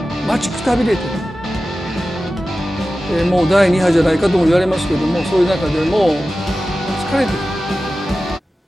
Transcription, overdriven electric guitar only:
0.00 D2
0.10 D3 A3 D4
0.40 D2 A2
0.50 D2 A2 D3
0.92 C3 G3 C4
1.13 D2 A2
1.44 D2 A2 D3
1.64 F2 C3 F3
1.85 D2 A2
1.96 F2 C3 F3
2.26 D2 A2
2.47 G2 D3 G3
2.77 C3 G3 C4
2.98 G2 D3 G3
3.18 G2 D3
3.30 G2 D3
3.38 G3 D4 G4
3.70 G2 D3
3.80 G2 D3 G3
4.22 F2 C3 F3
4.42 G2 D3
4.72 G2 D3 G3
4.94 A#2 F3 A#3
5.14 G2 D3
5.24 A#2 F3 A#3
5.45 F2 C3 F3
5.65 D3 A3
5.75 G2 D3
5.87 A#2 F3 A#3
6.07 D3 A3 D4
6.28 G3 D4 G4
6.47 G2 D3 G3 B3 D4 G4
6.67 G3 B3 D4 G4
6.86 G3 B3 D4
6.90 G4
7.06 D3 G3 B3 D4 G4
7.11 G2
7.27 G3 B3 D4
7.31 G4
7.48 B3 D4 G4
7.52 G3
7.67 G2 D3 G3 B3 D4
7.71 G4
7.88 B3 D4 G4
7.92 G3
8.08 D2 A2 D3 A3
8.12 F#4
8.29 A3 F#4
8.34 D3

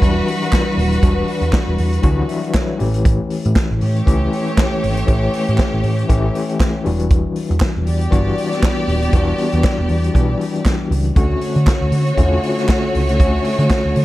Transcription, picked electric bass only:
0.02 E1
0.78 D#1
1.03 E1
1.42 E2
1.68 E1
1.79 E2
2.04 D2
2.81 A1
3.46 A2
3.71 A1
3.82 A2
4.07 C#2
4.84 G#1
5.09 A1
5.49 A2
5.73 A1
5.84 A2
6.10 A1
6.87 E1
7.51 E2
7.77 E1
7.88 E2
8.13 G1
8.88 D#1
9.13 E1
9.53 E2
9.79 E1
9.90 E2
10.15 B1
10.91 C#2
11.16 D2
11.56 D3
11.81 D2
11.92 D3
12.17 E2
12.96 C#2
13.20 D2
13.59 D3
13.85 D2
13.97 D3

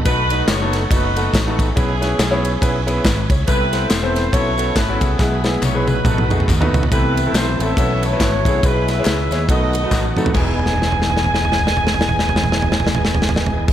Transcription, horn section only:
0.06 D#4 F#4 B4
0.49 F#4 A4 C#5
0.93 D#4 F#4 B4
1.60 C#4 E4 G#4
3.48 E4 B4
3.89 C5
4.15 C5
4.33 E4 A4 C#5
4.75 B4
5.01 B3 E4 G#4
5.63 C#5
5.87 D#4 F#4 B4
6.93 E4 B4
7.35 C5
7.61 A4 C#5 E5
8.03 E4 A4 C#5
8.65 E4 G#4 B4
8.91 G#4 B4 E5
9.51 F#4 A4 D#5
10.35 G#5

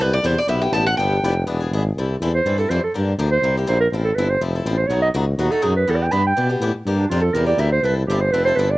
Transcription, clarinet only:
2.35 C5
2.59 A4
2.69 C5
2.84 A4
3.32 C5
3.58 G4
3.68 C5
3.80 A#4
4.05 A4
4.15 B4
4.29 C5
4.77 C5
4.87 C#5
5.02 D#5
5.39 F#4
5.51 A4
5.63 G#4
5.76 B4
5.90 A4
5.96 D5
6.03 G5
6.12 B5
6.27 G5
6.98 D4
7.10 F4
7.21 A4
7.34 A#4
7.46 D5
7.60 E5
7.72 C5
7.83 B4
7.96 E4
8.07 G4
8.20 C5
8.32 B4
8.45 C5
8.56 B4
8.70 D5

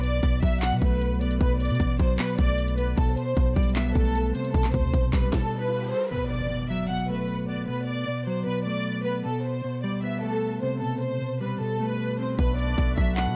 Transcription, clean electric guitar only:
Already playing: B2
0.23 B2
0.43 F#3
0.62 B2
0.82 A3
1.21 B3
1.41 B2
1.80 B2
2.00 F#3
2.19 B2
2.39 A3
2.78 B3
2.98 B2
3.37 B2
3.56 G3
3.76 B3
3.96 A3
4.35 C3
4.54 B2
4.94 B2
5.13 G3
6.11 B2
6.51 B2
6.70 F#3
6.90 B2
7.09 A3
7.48 B3
7.68 B2
8.07 B2
8.27 F#3
8.46 B2
8.66 A3
9.05 B3
9.25 B2
9.64 B2
9.84 G3
10.03 B3
10.23 A3
10.62 C3
10.82 B2
11.21 B2
11.41 G3
11.60 B2
11.80 A3
12.19 C4
12.39 B2
12.78 B2
12.98 F#3
13.17 B2

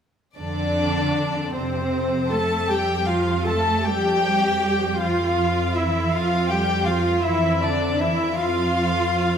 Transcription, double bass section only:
0.38 F2
1.53 F2
2.69 F2
3.87 F2
5.03 F2
6.14 F2
7.25 F2
8.39 F2

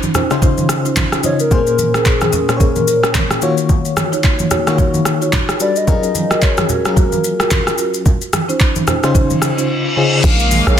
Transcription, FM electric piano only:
0.30 C#3 C#4 D#4 F4 C5
1.24 C#3 C#4 D#4 F4 D#5
1.51 A#2 A#3 C4 G#4 C5
1.58 C#4
2.49 A#2 A#3 C#4 G#4 C5
2.57 C#5
3.42 D#3 A#3 F4 F#4 C#5
4.67 D#3 A#3 F4 F#4 C#5
5.60 G3 D4 F#4 A4 B4
5.87 F#3 C#4 F4 G#4 A#4
6.85 F#3 C#4 F4 G#4 A#4
9.03 C#3 C#4 D#4 F4 C5
9.97 C#3 C#4 D#4 F4 G#4

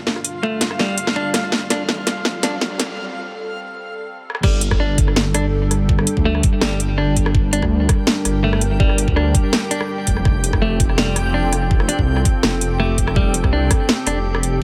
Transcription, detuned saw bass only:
4.43 G1
6.17 D2
6.62 G1
7.62 D2
8.25 G1
9.08 D2
10.07 F1
10.25 F1
11.99 C2
12.44 F1
13.44 C2
14.07 F1

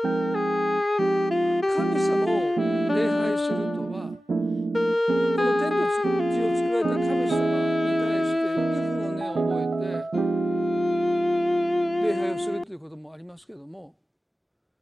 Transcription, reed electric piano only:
0.03 F3 G#3 C4 D#4 G5
0.99 F3 G#3 C4 D#4 G4
1.78 F3 G#3 C4 D#4 G4
2.56 F3 A3 A#3 D4 G4
3.50 F3 A3 A#3 D4 F4
4.29 F3 A3 A#3 D4 E4
5.08 F3 A#3 C4 C#4 G#4
6.04 F3 A#3 C4 C#4 G#4
6.84 F3 A#3 C4 C#4 G#4
7.31 E3 B3 C#4 G#4 D#5
8.57 E3 B3 C#4 A#4 D#5
9.21 G#5
9.30 E5
9.35 E3 B3 C#4 G#4 D#5
9.51 F#5
9.73 E5
9.94 E5
10.13 F3 G#3 C4
10.17 D#4 G4

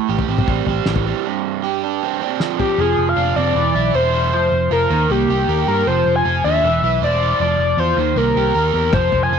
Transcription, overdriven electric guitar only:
Already playing: A2
0.09 G4
0.28 C4
0.48 G3
0.69 C4
0.87 E3
1.07 G3
1.26 G2
1.64 G4
1.84 D4
2.03 C4
2.22 D4
2.40 F3
2.59 C4
2.79 F3
3.16 D4
3.37 C4
3.56 E3
3.75 E4
3.94 C5
4.13 E4
4.32 F3
4.71 F4
4.90 D#3
5.10 A#3
5.30 G4
5.49 A#4
5.68 G4
5.87 F3
6.25 F4
6.45 D4
6.65 E3
6.84 E4
7.03 C5
7.22 E4
7.40 F3
7.78 F4
7.98 D#3
8.17 A#3
8.37 G4
8.55 A#4
8.74 G4
8.94 F3
9.33 F4

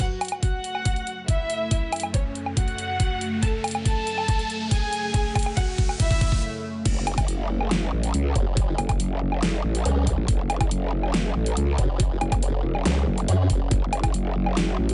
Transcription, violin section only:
0.00 F#4
0.43 F#4 F#5
1.28 E4 E5
2.14 C#4 C#5
2.57 F#4 F#5
3.42 A4 A5
3.85 A4 A5
4.71 G#4 G#5
5.57 F#4 F#5
6.00 E4 E5

